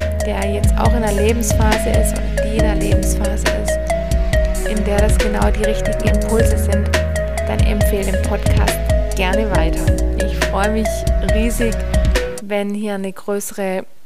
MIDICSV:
0, 0, Header, 1, 6, 480
1, 0, Start_track
1, 0, Key_signature, 5, "minor"
1, 0, Tempo, 434783
1, 942, Time_signature, 4, 2, 24, 8
1, 13714, End_track
2, 0, Start_track
2, 0, Title_t, "Synth pluck"
2, 0, Program_c, 0, 84
2, 0, Note_on_c, 0, 75, 83
2, 176, Note_off_c, 0, 75, 0
2, 224, Note_on_c, 0, 75, 72
2, 417, Note_off_c, 0, 75, 0
2, 464, Note_on_c, 0, 76, 76
2, 914, Note_off_c, 0, 76, 0
2, 940, Note_on_c, 0, 75, 99
2, 1280, Note_off_c, 0, 75, 0
2, 1300, Note_on_c, 0, 73, 72
2, 1639, Note_off_c, 0, 73, 0
2, 1661, Note_on_c, 0, 75, 84
2, 1855, Note_off_c, 0, 75, 0
2, 1903, Note_on_c, 0, 76, 95
2, 2096, Note_off_c, 0, 76, 0
2, 2140, Note_on_c, 0, 75, 82
2, 2592, Note_off_c, 0, 75, 0
2, 2621, Note_on_c, 0, 73, 83
2, 2815, Note_off_c, 0, 73, 0
2, 2862, Note_on_c, 0, 75, 107
2, 3200, Note_off_c, 0, 75, 0
2, 3221, Note_on_c, 0, 73, 75
2, 3560, Note_off_c, 0, 73, 0
2, 3579, Note_on_c, 0, 73, 94
2, 3774, Note_off_c, 0, 73, 0
2, 3823, Note_on_c, 0, 75, 89
2, 4017, Note_off_c, 0, 75, 0
2, 4065, Note_on_c, 0, 75, 85
2, 4258, Note_off_c, 0, 75, 0
2, 4303, Note_on_c, 0, 76, 84
2, 4754, Note_off_c, 0, 76, 0
2, 4781, Note_on_c, 0, 75, 109
2, 5120, Note_off_c, 0, 75, 0
2, 5141, Note_on_c, 0, 73, 85
2, 5480, Note_off_c, 0, 73, 0
2, 5501, Note_on_c, 0, 75, 80
2, 5695, Note_off_c, 0, 75, 0
2, 5739, Note_on_c, 0, 71, 83
2, 6192, Note_off_c, 0, 71, 0
2, 6222, Note_on_c, 0, 73, 86
2, 6416, Note_off_c, 0, 73, 0
2, 6463, Note_on_c, 0, 75, 89
2, 6656, Note_off_c, 0, 75, 0
2, 6702, Note_on_c, 0, 75, 106
2, 7041, Note_off_c, 0, 75, 0
2, 7060, Note_on_c, 0, 73, 87
2, 7399, Note_off_c, 0, 73, 0
2, 7423, Note_on_c, 0, 73, 87
2, 7617, Note_off_c, 0, 73, 0
2, 7662, Note_on_c, 0, 75, 88
2, 7856, Note_off_c, 0, 75, 0
2, 7899, Note_on_c, 0, 75, 73
2, 8094, Note_off_c, 0, 75, 0
2, 8141, Note_on_c, 0, 76, 77
2, 8593, Note_off_c, 0, 76, 0
2, 8619, Note_on_c, 0, 75, 97
2, 8959, Note_off_c, 0, 75, 0
2, 8981, Note_on_c, 0, 73, 71
2, 9320, Note_off_c, 0, 73, 0
2, 9338, Note_on_c, 0, 75, 82
2, 9534, Note_off_c, 0, 75, 0
2, 9581, Note_on_c, 0, 76, 91
2, 9775, Note_off_c, 0, 76, 0
2, 9819, Note_on_c, 0, 75, 77
2, 10271, Note_off_c, 0, 75, 0
2, 10303, Note_on_c, 0, 73, 84
2, 10496, Note_off_c, 0, 73, 0
2, 10544, Note_on_c, 0, 75, 109
2, 10882, Note_off_c, 0, 75, 0
2, 10903, Note_on_c, 0, 73, 77
2, 11241, Note_off_c, 0, 73, 0
2, 11260, Note_on_c, 0, 73, 97
2, 11455, Note_off_c, 0, 73, 0
2, 11500, Note_on_c, 0, 75, 91
2, 11695, Note_off_c, 0, 75, 0
2, 11740, Note_on_c, 0, 75, 84
2, 11935, Note_off_c, 0, 75, 0
2, 11978, Note_on_c, 0, 76, 81
2, 12431, Note_off_c, 0, 76, 0
2, 12459, Note_on_c, 0, 75, 108
2, 12799, Note_off_c, 0, 75, 0
2, 12820, Note_on_c, 0, 73, 86
2, 13159, Note_off_c, 0, 73, 0
2, 13178, Note_on_c, 0, 75, 80
2, 13374, Note_off_c, 0, 75, 0
2, 13418, Note_on_c, 0, 71, 85
2, 13714, Note_off_c, 0, 71, 0
2, 13714, End_track
3, 0, Start_track
3, 0, Title_t, "Grand piano"
3, 0, Program_c, 1, 0
3, 0, Control_c, 1, 64, 127
3, 0, Note_on_c, 1, 56, 67
3, 0, Note_on_c, 1, 68, 64
3, 0, Note_on_c, 1, 71, 60
3, 2801, Note_off_c, 1, 56, 0
3, 2813, Note_off_c, 1, 68, 0
3, 2825, Note_off_c, 1, 71, 0
3, 2827, Note_on_c, 1, 51, 74
3, 2874, Note_on_c, 1, 66, 60
3, 2879, Control_c, 1, 64, 0
3, 3079, Control_c, 1, 64, 127
3, 6640, Note_off_c, 1, 51, 0
3, 6664, Note_off_c, 1, 66, 0
3, 6666, Note_on_c, 1, 56, 69
3, 6691, Note_on_c, 1, 68, 66
3, 6714, Note_on_c, 1, 71, 59
3, 6718, Control_c, 1, 64, 0
3, 6931, Control_c, 1, 64, 127
3, 10480, Note_off_c, 1, 56, 0
3, 10492, Note_off_c, 1, 68, 0
3, 10504, Note_off_c, 1, 71, 0
3, 10506, Note_on_c, 1, 51, 77
3, 10554, Control_c, 1, 64, 0
3, 10554, Note_on_c, 1, 66, 61
3, 10749, Control_c, 1, 64, 127
3, 13714, Note_off_c, 1, 51, 0
3, 13714, Note_off_c, 1, 66, 0
3, 13714, End_track
4, 0, Start_track
4, 0, Title_t, "Ambient pad"
4, 0, Program_c, 2, 92
4, 0, Note_on_c, 2, 51, 84
4, 0, Note_on_c, 2, 56, 76
4, 0, Note_on_c, 2, 59, 76
4, 0, Note_on_c, 2, 68, 92
4, 2823, Note_off_c, 2, 51, 0
4, 2823, Note_off_c, 2, 56, 0
4, 2824, Note_off_c, 2, 59, 0
4, 2824, Note_off_c, 2, 68, 0
4, 2862, Note_on_c, 2, 46, 76
4, 2863, Note_on_c, 2, 51, 84
4, 2863, Note_on_c, 2, 54, 76
4, 2863, Note_on_c, 2, 66, 92
4, 6664, Note_off_c, 2, 46, 0
4, 6664, Note_off_c, 2, 54, 0
4, 6664, Note_off_c, 2, 66, 0
4, 6702, Note_on_c, 2, 68, 95
4, 6703, Note_on_c, 2, 56, 77
4, 6703, Note_on_c, 2, 59, 77
4, 10504, Note_off_c, 2, 56, 0
4, 10504, Note_off_c, 2, 59, 0
4, 10504, Note_off_c, 2, 68, 0
4, 10543, Note_on_c, 2, 46, 78
4, 10543, Note_on_c, 2, 66, 91
4, 10544, Note_on_c, 2, 54, 80
4, 13714, Note_off_c, 2, 46, 0
4, 13714, Note_off_c, 2, 51, 0
4, 13714, Note_off_c, 2, 54, 0
4, 13714, Note_off_c, 2, 66, 0
4, 13714, End_track
5, 0, Start_track
5, 0, Title_t, "808-style bass"
5, 0, Program_c, 3, 38
5, 0, Note_on_c, 3, 39, 110
5, 222, Note_on_c, 3, 35, 97
5, 238, Note_off_c, 3, 39, 0
5, 463, Note_on_c, 3, 39, 105
5, 479, Note_off_c, 3, 35, 0
5, 691, Note_off_c, 3, 39, 0
5, 703, Note_on_c, 3, 32, 105
5, 933, Note_off_c, 3, 32, 0
5, 943, Note_on_c, 3, 32, 112
5, 1302, Note_on_c, 3, 39, 104
5, 1319, Note_off_c, 3, 32, 0
5, 1481, Note_on_c, 3, 32, 102
5, 1498, Note_off_c, 3, 39, 0
5, 1653, Note_off_c, 3, 32, 0
5, 1663, Note_on_c, 3, 39, 106
5, 1778, Note_off_c, 3, 39, 0
5, 1782, Note_on_c, 3, 32, 104
5, 2020, Note_on_c, 3, 34, 97
5, 2037, Note_off_c, 3, 32, 0
5, 2135, Note_off_c, 3, 34, 0
5, 2142, Note_on_c, 3, 32, 106
5, 2833, Note_off_c, 3, 32, 0
5, 2862, Note_on_c, 3, 27, 117
5, 3208, Note_off_c, 3, 27, 0
5, 3223, Note_on_c, 3, 34, 102
5, 4498, Note_off_c, 3, 34, 0
5, 4541, Note_on_c, 3, 27, 105
5, 4772, Note_off_c, 3, 27, 0
5, 4782, Note_on_c, 3, 27, 107
5, 5262, Note_on_c, 3, 34, 103
5, 5278, Note_off_c, 3, 27, 0
5, 5490, Note_off_c, 3, 34, 0
5, 5503, Note_on_c, 3, 27, 106
5, 5618, Note_off_c, 3, 27, 0
5, 5623, Note_on_c, 3, 27, 103
5, 5968, Note_off_c, 3, 27, 0
5, 5982, Note_on_c, 3, 27, 102
5, 6674, Note_off_c, 3, 27, 0
5, 6702, Note_on_c, 3, 32, 116
5, 7048, Note_off_c, 3, 32, 0
5, 7062, Note_on_c, 3, 39, 109
5, 7901, Note_on_c, 3, 35, 98
5, 7918, Note_off_c, 3, 39, 0
5, 8142, Note_on_c, 3, 39, 100
5, 8158, Note_off_c, 3, 35, 0
5, 8370, Note_off_c, 3, 39, 0
5, 8382, Note_on_c, 3, 32, 107
5, 8612, Note_off_c, 3, 32, 0
5, 8622, Note_on_c, 3, 32, 109
5, 8980, Note_on_c, 3, 39, 102
5, 8997, Note_off_c, 3, 32, 0
5, 9161, Note_on_c, 3, 32, 98
5, 9178, Note_off_c, 3, 39, 0
5, 9333, Note_off_c, 3, 32, 0
5, 9342, Note_on_c, 3, 39, 101
5, 9457, Note_off_c, 3, 39, 0
5, 9462, Note_on_c, 3, 32, 107
5, 9699, Note_on_c, 3, 34, 105
5, 9716, Note_off_c, 3, 32, 0
5, 9815, Note_off_c, 3, 34, 0
5, 9822, Note_on_c, 3, 32, 105
5, 10513, Note_off_c, 3, 32, 0
5, 10541, Note_on_c, 3, 27, 119
5, 10887, Note_off_c, 3, 27, 0
5, 10902, Note_on_c, 3, 34, 103
5, 12178, Note_off_c, 3, 34, 0
5, 12221, Note_on_c, 3, 27, 109
5, 12452, Note_off_c, 3, 27, 0
5, 12462, Note_on_c, 3, 27, 114
5, 12940, Note_on_c, 3, 34, 102
5, 12957, Note_off_c, 3, 27, 0
5, 13169, Note_off_c, 3, 34, 0
5, 13183, Note_on_c, 3, 27, 105
5, 13298, Note_off_c, 3, 27, 0
5, 13303, Note_on_c, 3, 27, 100
5, 13418, Note_off_c, 3, 27, 0
5, 13714, End_track
6, 0, Start_track
6, 0, Title_t, "Drums"
6, 223, Note_on_c, 9, 42, 94
6, 334, Note_off_c, 9, 42, 0
6, 464, Note_on_c, 9, 42, 76
6, 575, Note_off_c, 9, 42, 0
6, 703, Note_on_c, 9, 36, 92
6, 704, Note_on_c, 9, 42, 69
6, 813, Note_off_c, 9, 36, 0
6, 815, Note_off_c, 9, 42, 0
6, 943, Note_on_c, 9, 36, 118
6, 944, Note_on_c, 9, 42, 89
6, 1053, Note_off_c, 9, 36, 0
6, 1054, Note_off_c, 9, 42, 0
6, 1181, Note_on_c, 9, 46, 84
6, 1292, Note_off_c, 9, 46, 0
6, 1423, Note_on_c, 9, 42, 85
6, 1533, Note_off_c, 9, 42, 0
6, 1663, Note_on_c, 9, 36, 100
6, 1663, Note_on_c, 9, 42, 83
6, 1773, Note_off_c, 9, 36, 0
6, 1774, Note_off_c, 9, 42, 0
6, 1783, Note_on_c, 9, 36, 103
6, 1893, Note_off_c, 9, 36, 0
6, 1901, Note_on_c, 9, 38, 125
6, 1901, Note_on_c, 9, 39, 104
6, 1902, Note_on_c, 9, 42, 87
6, 2012, Note_off_c, 9, 38, 0
6, 2012, Note_off_c, 9, 39, 0
6, 2013, Note_off_c, 9, 42, 0
6, 2143, Note_on_c, 9, 36, 96
6, 2143, Note_on_c, 9, 42, 95
6, 2253, Note_off_c, 9, 36, 0
6, 2253, Note_off_c, 9, 42, 0
6, 2384, Note_on_c, 9, 42, 78
6, 2494, Note_off_c, 9, 42, 0
6, 2624, Note_on_c, 9, 42, 66
6, 2734, Note_off_c, 9, 42, 0
6, 2862, Note_on_c, 9, 36, 119
6, 2863, Note_on_c, 9, 42, 90
6, 2973, Note_off_c, 9, 36, 0
6, 2973, Note_off_c, 9, 42, 0
6, 3100, Note_on_c, 9, 46, 81
6, 3210, Note_off_c, 9, 46, 0
6, 3222, Note_on_c, 9, 36, 105
6, 3333, Note_off_c, 9, 36, 0
6, 3343, Note_on_c, 9, 42, 82
6, 3453, Note_off_c, 9, 42, 0
6, 3584, Note_on_c, 9, 42, 81
6, 3695, Note_off_c, 9, 42, 0
6, 3822, Note_on_c, 9, 38, 127
6, 3822, Note_on_c, 9, 39, 106
6, 3823, Note_on_c, 9, 42, 82
6, 3932, Note_off_c, 9, 38, 0
6, 3932, Note_off_c, 9, 39, 0
6, 3933, Note_off_c, 9, 42, 0
6, 4063, Note_on_c, 9, 42, 95
6, 4173, Note_off_c, 9, 42, 0
6, 4303, Note_on_c, 9, 42, 77
6, 4413, Note_off_c, 9, 42, 0
6, 4542, Note_on_c, 9, 36, 91
6, 4543, Note_on_c, 9, 42, 67
6, 4652, Note_off_c, 9, 36, 0
6, 4653, Note_off_c, 9, 42, 0
6, 4782, Note_on_c, 9, 36, 124
6, 4782, Note_on_c, 9, 42, 89
6, 4892, Note_off_c, 9, 36, 0
6, 4893, Note_off_c, 9, 42, 0
6, 5020, Note_on_c, 9, 46, 83
6, 5131, Note_off_c, 9, 46, 0
6, 5263, Note_on_c, 9, 42, 86
6, 5373, Note_off_c, 9, 42, 0
6, 5503, Note_on_c, 9, 36, 99
6, 5504, Note_on_c, 9, 42, 86
6, 5613, Note_off_c, 9, 36, 0
6, 5615, Note_off_c, 9, 42, 0
6, 5623, Note_on_c, 9, 36, 107
6, 5733, Note_off_c, 9, 36, 0
6, 5741, Note_on_c, 9, 38, 124
6, 5741, Note_on_c, 9, 39, 100
6, 5742, Note_on_c, 9, 42, 86
6, 5852, Note_off_c, 9, 38, 0
6, 5852, Note_off_c, 9, 39, 0
6, 5853, Note_off_c, 9, 42, 0
6, 5982, Note_on_c, 9, 36, 98
6, 5983, Note_on_c, 9, 42, 94
6, 6093, Note_off_c, 9, 36, 0
6, 6093, Note_off_c, 9, 42, 0
6, 6223, Note_on_c, 9, 42, 78
6, 6333, Note_off_c, 9, 42, 0
6, 6462, Note_on_c, 9, 42, 42
6, 6543, Note_off_c, 9, 42, 0
6, 6543, Note_on_c, 9, 42, 49
6, 6623, Note_off_c, 9, 42, 0
6, 6623, Note_on_c, 9, 42, 54
6, 6702, Note_off_c, 9, 42, 0
6, 6702, Note_on_c, 9, 36, 122
6, 6702, Note_on_c, 9, 42, 60
6, 6782, Note_off_c, 9, 42, 0
6, 6782, Note_on_c, 9, 42, 65
6, 6812, Note_off_c, 9, 36, 0
6, 6862, Note_off_c, 9, 42, 0
6, 6862, Note_on_c, 9, 42, 68
6, 6941, Note_on_c, 9, 46, 87
6, 6973, Note_off_c, 9, 42, 0
6, 7051, Note_off_c, 9, 46, 0
6, 7062, Note_on_c, 9, 36, 105
6, 7173, Note_off_c, 9, 36, 0
6, 7182, Note_on_c, 9, 42, 85
6, 7293, Note_off_c, 9, 42, 0
6, 7424, Note_on_c, 9, 42, 85
6, 7535, Note_off_c, 9, 42, 0
6, 7661, Note_on_c, 9, 38, 126
6, 7661, Note_on_c, 9, 39, 99
6, 7662, Note_on_c, 9, 42, 83
6, 7771, Note_off_c, 9, 39, 0
6, 7772, Note_off_c, 9, 38, 0
6, 7773, Note_off_c, 9, 42, 0
6, 7903, Note_on_c, 9, 42, 93
6, 8013, Note_off_c, 9, 42, 0
6, 8144, Note_on_c, 9, 42, 77
6, 8254, Note_off_c, 9, 42, 0
6, 8382, Note_on_c, 9, 36, 90
6, 8383, Note_on_c, 9, 42, 67
6, 8492, Note_off_c, 9, 36, 0
6, 8494, Note_off_c, 9, 42, 0
6, 8622, Note_on_c, 9, 36, 125
6, 8622, Note_on_c, 9, 42, 89
6, 8732, Note_off_c, 9, 36, 0
6, 8733, Note_off_c, 9, 42, 0
6, 8860, Note_on_c, 9, 46, 84
6, 8970, Note_off_c, 9, 46, 0
6, 9101, Note_on_c, 9, 42, 85
6, 9212, Note_off_c, 9, 42, 0
6, 9342, Note_on_c, 9, 36, 102
6, 9343, Note_on_c, 9, 42, 84
6, 9453, Note_off_c, 9, 36, 0
6, 9453, Note_off_c, 9, 42, 0
6, 9462, Note_on_c, 9, 36, 103
6, 9573, Note_off_c, 9, 36, 0
6, 9581, Note_on_c, 9, 38, 126
6, 9581, Note_on_c, 9, 39, 100
6, 9582, Note_on_c, 9, 42, 87
6, 9691, Note_off_c, 9, 39, 0
6, 9692, Note_off_c, 9, 38, 0
6, 9693, Note_off_c, 9, 42, 0
6, 9822, Note_on_c, 9, 36, 99
6, 9822, Note_on_c, 9, 42, 92
6, 9932, Note_off_c, 9, 36, 0
6, 9933, Note_off_c, 9, 42, 0
6, 10063, Note_on_c, 9, 42, 78
6, 10173, Note_off_c, 9, 42, 0
6, 10302, Note_on_c, 9, 42, 67
6, 10412, Note_off_c, 9, 42, 0
6, 10541, Note_on_c, 9, 36, 126
6, 10541, Note_on_c, 9, 42, 88
6, 10651, Note_off_c, 9, 42, 0
6, 10652, Note_off_c, 9, 36, 0
6, 10780, Note_on_c, 9, 46, 82
6, 10891, Note_off_c, 9, 46, 0
6, 10902, Note_on_c, 9, 36, 106
6, 11012, Note_off_c, 9, 36, 0
6, 11021, Note_on_c, 9, 42, 85
6, 11132, Note_off_c, 9, 42, 0
6, 11263, Note_on_c, 9, 42, 84
6, 11373, Note_off_c, 9, 42, 0
6, 11501, Note_on_c, 9, 38, 127
6, 11501, Note_on_c, 9, 39, 100
6, 11502, Note_on_c, 9, 42, 84
6, 11612, Note_off_c, 9, 38, 0
6, 11612, Note_off_c, 9, 39, 0
6, 11613, Note_off_c, 9, 42, 0
6, 11743, Note_on_c, 9, 42, 93
6, 11853, Note_off_c, 9, 42, 0
6, 11984, Note_on_c, 9, 42, 79
6, 12095, Note_off_c, 9, 42, 0
6, 12222, Note_on_c, 9, 36, 91
6, 12223, Note_on_c, 9, 42, 69
6, 12332, Note_off_c, 9, 36, 0
6, 12333, Note_off_c, 9, 42, 0
6, 12462, Note_on_c, 9, 36, 123
6, 12462, Note_on_c, 9, 42, 88
6, 12572, Note_off_c, 9, 36, 0
6, 12572, Note_off_c, 9, 42, 0
6, 12701, Note_on_c, 9, 46, 85
6, 12811, Note_off_c, 9, 46, 0
6, 12942, Note_on_c, 9, 42, 85
6, 13052, Note_off_c, 9, 42, 0
6, 13183, Note_on_c, 9, 36, 100
6, 13184, Note_on_c, 9, 42, 85
6, 13293, Note_off_c, 9, 36, 0
6, 13294, Note_off_c, 9, 42, 0
6, 13303, Note_on_c, 9, 36, 106
6, 13413, Note_off_c, 9, 36, 0
6, 13421, Note_on_c, 9, 38, 126
6, 13421, Note_on_c, 9, 39, 104
6, 13422, Note_on_c, 9, 42, 85
6, 13532, Note_off_c, 9, 38, 0
6, 13532, Note_off_c, 9, 39, 0
6, 13533, Note_off_c, 9, 42, 0
6, 13664, Note_on_c, 9, 42, 94
6, 13714, Note_off_c, 9, 42, 0
6, 13714, End_track
0, 0, End_of_file